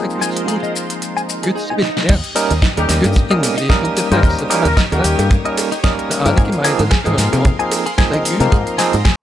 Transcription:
Already playing: F3 G#3 A#3 C4 D#4 F4 G#4 A#4 C5
0.10 shaker
0.21 G#5, shaker
0.37 closed hi-hat, shaker
0.48 G#4, closed hi-hat, shaker
0.63 D#5, shaker
0.76 shaker
0.90 closed hi-hat, shaker
1.02 closed hi-hat, swell, shaker
1.17 G#5, shaker
1.29 shaker
1.43 G#4, closed hi-hat, shaker
1.55 G#4
1.70 G#5
1.82 snare
1.97 snare
2.09 D#2 D#4 G4 D#5 D#6, kick, closed hi-hat, crash, shaker
2.24 closed hi-hat, shaker
2.35 G3 A#3 C#4 D#4 A#4 D#5, open hi-hat, ride, shaker
2.51 D#2, closed hi-hat, shaker
2.62 D#4, kick, snare, closed hi-hat, shaker
2.77 D#2 G3 A#3 C#4 D#4 G4 A#4, closed hi-hat, cowbell, shaker
2.89 D#2 G4, snare, open hi-hat, ride, shaker
3.04 G2, closed hi-hat, cowbell, shaker
3.16 kick, closed hi-hat, shaker
3.30 G3 A#3 C#4 D#4 A#4 D#5, closed hi-hat
3.43 open hi-hat, ride, cowbell, shaker
3.58 D#4, closed hi-hat, shaker
3.69 G3 A#3 C#4 D#4 A#4 D#5, kick, snare, closed hi-hat, shaker
3.84 A#4, closed hi-hat
3.97 open hi-hat, ride, shaker
4.11 G2 G3 A#3 C#4 D#4 A#4 C5, closed hi-hat, cowbell, shaker
4.23 D#2 D#4 A#4 C#5, kick, closed hi-hat, shaker
4.39 closed hi-hat, shaker
4.50 G3 A#3 C#4 D#4 A#4 D#5, open hi-hat, ride, shaker
4.65 D#2 A#4, closed hi-hat, shaker
4.77 D#4, kick, snare, closed hi-hat, shaker
4.91 D#2 G3 A#3 C#4 D#4 G4 A#4, closed hi-hat, cowbell, shaker
5.04 D#2, open hi-hat, ride, shaker
5.19 G2, closed hi-hat, cowbell, shaker
5.31 kick, closed hi-hat, shaker
5.45 G3 A#3 C#4 D#4 A#4 D#5, closed hi-hat
5.57 open hi-hat, ride, cowbell, shaker
5.72 D#4, closed hi-hat, shaker
5.84 G3 A#3 C#4 D#4 A#4 D#5, kick, snare, closed hi-hat, shaker
5.99 A#4, closed hi-hat
6.11 open hi-hat, ride, shaker
6.25 G2 F3 A#3 C4 D#4 A#4, closed hi-hat, cowbell, shaker
6.37 G#2 G#4 A#4 F5 C6, kick, closed hi-hat, shaker
6.52 closed hi-hat, shaker
6.64 F3 A#3 C4 D#4 G#4 G#5, open hi-hat, ride, shaker
6.79 G#2, closed hi-hat, shaker
6.91 G#4, kick, snare, closed hi-hat, shaker
7.05 G#2 F3 A#3 C4 D#4 G#4 D#5, closed hi-hat, cowbell, shaker
7.18 G#2, snare, open hi-hat, ride, shaker
7.33 C3, closed hi-hat, cowbell, shaker
7.45 kick, closed hi-hat, shaker
7.59 F3 A#3 C4 D#4 G#4 G#5, closed hi-hat
7.71 open hi-hat, ride, cowbell, shaker
7.86 G#4, closed hi-hat, shaker
7.98 F3 A#3 C4 D#4 G#4 G#5, kick, snare, closed hi-hat, shaker
8.13 D#5, closed hi-hat
8.25 open hi-hat, ride, shaker
8.40 C3 F3 A#3 C4 D#4 A#4, closed hi-hat, cowbell, shaker
8.52 G#2 G#4 D#5, kick, closed hi-hat, shaker
8.67 closed hi-hat, shaker
8.78 F3 A#3 C4 D#4 G#4 G#5, snare, open hi-hat, ride, shaker
8.93 G#2, closed hi-hat, shaker
9.05 G#4, kick, snare, closed hi-hat, shaker

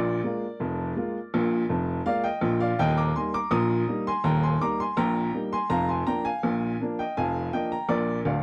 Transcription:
Already playing: A#1 A#2 A#4 D5
0.24 G#3 A#3 F4
0.60 F1 F2
0.97 G#3 A#3 F4
1.34 A#1 A#2
1.69 F1 F2
2.06 G#3 A#3 F4 D5 F5
2.24 D#5 G5
2.41 A#1 A#2
2.60 D5 F5
2.79 D#1 D#2 D#5 G5
2.98 A#5 D6
3.16 G3 A#3 D#4 G#5 C6
3.34 A#5 D6
3.51 A#1 A#2 A#5 D#6
3.88 G3 A#3 D#4
4.07 G#5 C6
4.24 D#1 D#2 G5 A#5
4.43 G#5 C6
4.61 G3 A#3 D#4 A#5 D6
4.80 G#5 C6
4.97 A#1 A#2 G5 A#5
5.34 G3 A#3 D#4
5.53 G#5 C6
5.69 F1 F2 F5 A#5
5.89 G#5 C6
6.07 F3 A#3 D4 G5 A#5
6.25 F5 G#5
6.43 A#1 A#2
6.80 F3 A#3 D4
6.99 D#5 G5
7.17 F1 F2 F5 G#5
7.53 F3 A#3 D4 D#5 G5
7.72 G5 A#5
7.89 A#1 A#2 A#4 D5
8.25 D1 D2 D5 F5

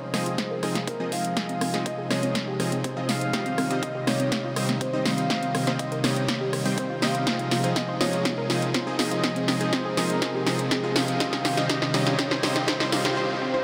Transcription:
Already playing: C3 F3 G#3 C4 D#4 G#4 C#5 D#5
0.02 C5
0.14 F3 C4 D#4 F4 G#4 C5 D#5, cross-stick, snare, open hi-hat
0.26 F4, closed hi-hat
0.38 kick, snare, closed hi-hat
0.51 A#4
0.63 F3 C4 D#4 F4 G#4 D#5, cross-stick, open hi-hat
0.75 F4, snare, closed hi-hat
0.87 F4 A#4, kick, closed hi-hat
1.00 F3 C4 D#4 G#4 D#5
1.12 F4 F5, open hi-hat
1.25 F4, closed hi-hat
1.37 F3 C4 D#4 G#4 D#5, kick, snare, closed hi-hat
1.49 C4, closed hi-hat
1.61 C4, cross-stick, open hi-hat
1.74 F3 C4 D#4 G#4 D#5, snare, closed hi-hat
1.86 C4 D#5, kick, closed hi-hat
1.98 G#4
2.10 F3 G#3 C4 D#4 G#4 C#5 D#5, cross-stick, snare, open hi-hat
2.23 C4, closed hi-hat
2.35 C4, kick, snare, closed hi-hat
2.48 G4
2.60 F3 C4 D#4 G#4 D#5, cross-stick, open hi-hat
2.72 C4, closed hi-hat
2.84 C4 C5, kick, closed hi-hat
2.97 F3 C4 D#4 F4 G#4 D#5
3.09 C4 F5, snare, open hi-hat
3.21 C4, closed hi-hat
3.33 D#3 G3 C4 D#4 G4 C5 D#5, kick, snare, closed hi-hat
3.46 C4, closed hi-hat
3.58 C4, cross-stick, open hi-hat
3.70 G3 C4 D#4 G4 C5 D#5, closed hi-hat
3.83 C4 D#5, kick, closed hi-hat
3.95 G4
4.07 G3 C4 D#4 G4 C#5 D#5, cross-stick, snare, open hi-hat
4.20 C4, closed hi-hat
4.32 C4, kick, snare, closed hi-hat
4.44 F4
4.56 G3 C4 D#4 C5 D#5, cross-stick, open hi-hat
4.69 C4, snare, closed hi-hat
4.81 C4 C5, kick, closed hi-hat
4.93 G3 C4 D#4 C5 D#5
5.05 C4 F5, snare, open hi-hat
5.18 C4, closed hi-hat
5.30 G3 C4 D#4 C5 D#5, kick, snare, closed hi-hat
5.43 C4, closed hi-hat
5.55 C4, cross-stick, open hi-hat
5.67 G3 C4 D#4 C5 D#5, snare, closed hi-hat
5.79 C4 D#5, kick, closed hi-hat
5.92 A#4, closed hi-hat
6.04 G3 C4 D#4 G4 C#5 D#5, cross-stick, snare, open hi-hat
6.16 C4, closed hi-hat
6.28 C4, kick, snare, closed hi-hat
6.41 G4
6.53 C4, cross-stick, open hi-hat
6.66 G3 C4 D#4 C5 G5, open hi-hat
6.78 C4 C5, kick, closed hi-hat
6.90 F4
7.02 G3 C4 D#4 C5 D#5 F5, snare, open hi-hat
7.15 C4, closed hi-hat
7.27 F3 G#3 C4 D#4 G#4 C5 D#5, kick, snare, closed hi-hat, riser
7.39 F4, closed hi-hat
7.51 F4, snare, open hi-hat
7.64 F3 C4 D#4 G#4 C5 D#5, closed hi-hat
7.76 F4 D#5, kick, snare, closed hi-hat
7.89 C5
8.01 F3 G#3 D#4 F4 G#4 C#5 D#5, snare, open hi-hat
8.13 F4, closed hi-hat
8.25 F4, kick, snare, closed hi-hat
8.38 A#4
8.50 F3 C4 D#4 F4 G#4 D#5, snare, open hi-hat
8.62 F4, closed hi-hat
8.74 F4 C5, kick, snare, closed hi-hat
8.87 F3 C4 D#4 G#4 D#5
8.99 F4 D#5, snare, open hi-hat
9.11 F4, closed hi-hat
9.24 F3 C4 D#4 G#4 D#5, kick, snare, closed hi-hat
9.36 C4, closed hi-hat
9.48 C4, snare, open hi-hat
9.61 F3 C4 D#4 G#4 D#5, closed hi-hat
9.73 C4 C5, kick, snare, closed hi-hat
9.85 G#4
9.97 F3 C4 D#4 G#4 A#4 D#5, snare, open hi-hat
10.10 C4, closed hi-hat
10.22 C4, kick, snare, closed hi-hat
10.35 G4
10.46 F3 C4 D#4 G#4 D#5, snare, open hi-hat
10.59 C4, closed hi-hat
10.71 C4 G#4, kick, snare, closed hi-hat
10.84 F3 C4 D#4 F4 G#4 D#5
10.96 C4 F5, snare, open hi-hat
11.08 C4, closed hi-hat
11.20 C3 D#3 G3 C4 D#4 G4 C5 D#5, kick, snare, closed hi-hat
11.33 G4, snare, closed hi-hat
11.45 G4, snare, open hi-hat
11.57 G3 C4 D#4 C5 D#5, snare, closed hi-hat
11.69 G4 D#5, kick, snare, closed hi-hat
11.82 D#5, snare
11.94 G3 D#4 G4 C#5 D#5, snare, open hi-hat
12.07 G4, snare, closed hi-hat
12.19 G4, kick, snare, closed hi-hat
12.31 C5, snare
12.43 G3 C4 D#4 G4 C5 D#5, snare, open hi-hat
12.56 G4, snare, closed hi-hat
12.68 G4 C5, kick, snare, closed hi-hat
12.80 G3 C4 D#4 C5 D#5, snare
12.92 G4 F5, snare, open hi-hat
13.05 G4, snare, closed hi-hat
13.17 C5
13.30 C4
13.42 C4
13.54 C5

